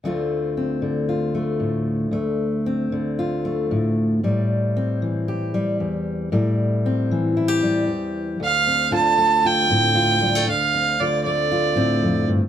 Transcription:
<<
  \new Staff \with { instrumentName = "Fiddle" } { \time 4/4 \key d \minor \tempo 4 = 115 r1 | r1 | r1 | r1 |
f''4 a''4 g''2 | f''4 d''8 d''2 r8 | }
  \new Staff \with { instrumentName = "Steel-string acoustic guitar" } { \time 4/4 \key d \minor << { <d a c' f'>4 c'4 f'8 a4. | a4 c'4 f'8 a4. | g4 c'4 g'8 g4. | g4 c'4 e'16 g'16 g4. |
r8 c'8 f'8 a8 f'8 c'8 f'8 g16 a16 | r8 c'8 f'8 a8 f'8 c'4. | } \\ { d,4. d4. a,4 | d,4. d4. a,4 | a,4. e4. e,4 | a,4. e4. e,4 |
d,4 d4. a,4. | d,4 d4. a,8 f,8 g,8 | } >> }
>>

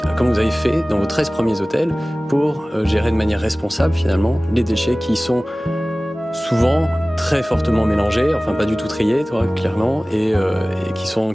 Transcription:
<<
  \new Staff \with { instrumentName = "Flugelhorn" } { \time 4/4 \key dis \phrygian \tempo 4 = 64 dis''4. ais'2 r8 | r4 b'8. cis''8. e''4 dis''8~ | dis''4. ais'4. cis''4 | }
  \new Staff \with { instrumentName = "Felt piano" } { \time 4/4 \key dis \phrygian << { r1 | r1 | r2. fis''16 dis''8. | } \\ { <g ais dis' ais'>8 r8 <g ais dis' ais'>8 r8 <g ais dis' ais'>8 r8 <g ais dis' ais'>8 r8 | <gis cis' e' cis''>8 r8 <gis cis' e' cis''>8 r8 <gis cis' e' cis''>8 r8 <gis cis' e' e''>8 r8 | <gis ais dis' ais'>8 r8 <gis ais dis' ais'>8 r8 <fis cis' e' ais'>8 r8 <fis cis' e' ais'>8 r8 | } >> }
  \new Staff \with { instrumentName = "Felt piano" } { \clef bass \time 4/4 \key dis \phrygian <dis, dis>1 | <e, e>1 | <dis, dis>2 <fis,, fis,>2 | }
  \new Staff \with { instrumentName = "Fingered electric bass" } { \clef bass \time 4/4 \key dis \phrygian dis,2 dis4 dis,4 | e,2 e4 e,4 | dis,2 fis,4 fis,4 | }
>>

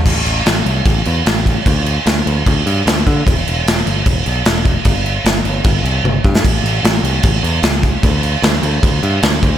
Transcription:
<<
  \new Staff \with { instrumentName = "Picked electric bass" } { \clef bass \time 4/4 \key d \mixolydian \tempo 4 = 150 a,,8 a,,8 a,,8 c,8 a,,8 e,8 a,,4 | d,4 d,8 d,8 d,8 g,8 d,8 d8 | e,,8 e,,8 e,,8 g,,8 e,,8 b,,8 e,,4 | g,,4 g,,8 g,,8 g,,8 c,8 g,,8 g,8 |
a,,8 a,,8 a,,8 c,8 a,,8 e,8 cis,4 | d,4 d,8 d,8 d,8 g,8 d,8 d,8 | }
  \new DrumStaff \with { instrumentName = "Drums" } \drummode { \time 4/4 <cymc bd>8 cymc8 <cymc sn>8 cymc8 <cymc bd>8 cymc8 <cymc sn>8 <cymc bd>8 | <cymc bd>8 cymc8 <cymc sn>8 cymc8 <cymc bd>8 cymc8 <cymc sn>8 <cymc bd>8 | <cymc bd>8 cymc8 <cymc sn>8 cymc8 <cymc bd>8 cymc8 <cymc sn>8 <cymc bd>8 | <cymc bd>8 cymc8 <cymc sn>8 cymc8 <cymc bd>8 cymc8 tommh8 bd16 sn16 |
<cymc bd>8 cymc8 <cymc sn>8 cymc8 <cymc bd>8 cymc8 <cymc sn>8 <cymc bd>8 | <cymc bd>8 cymc8 <cymc sn>8 cymc8 <cymc bd>8 cymc8 <cymc sn>8 <cymc bd>8 | }
>>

